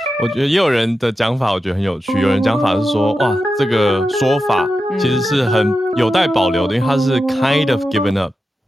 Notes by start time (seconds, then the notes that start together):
0.06 D5
2.08 C4
2.53 D4
3.20 F#4
3.45 G#4
3.89 F#4
4.13 G#4
4.58 F#4
4.79 G#4
5.25 A4
5.47 F#4
5.93 E4
6.60 D4
6.81 C4
7.50 C#4
7.96 D4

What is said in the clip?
我觉得也有人的讲法，我觉得很有趣。有人讲法是说，哇，这个说法其实是很有待保留的，嗯、因为他是 kind of given up。